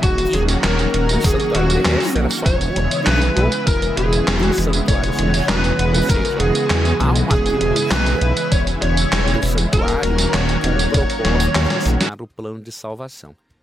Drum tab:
HH |xxxxxxxxxxxxxxxx|xxxxxxxxxxxxxxxx|xxxxxxxxxxxxxxxx|xxxxxxxxxxxxxxxx|
TB |xx-xxx-xxx-xxx-x|xx-xxx-xxx-xxx-x|xx-xxx-xxx-xxx-x|xx-xxx-xxx-xxx-x|
CP |----x-------x---|----x-------x---|----x-------x---|----x-------x---|
SD |---oo-------o---|----o-------o---|---oo-------o---|----o-------o---|
BD |o-------o-------|o-------o-------|o-------o-------|o-------o-------|

HH |xxxxxxxxxxxxxxxx|
TB |xx-xxx-xxx-xxx-x|
CP |----x-------x---|
SD |---oo-----o-oo-o|
BD |o-------o-------|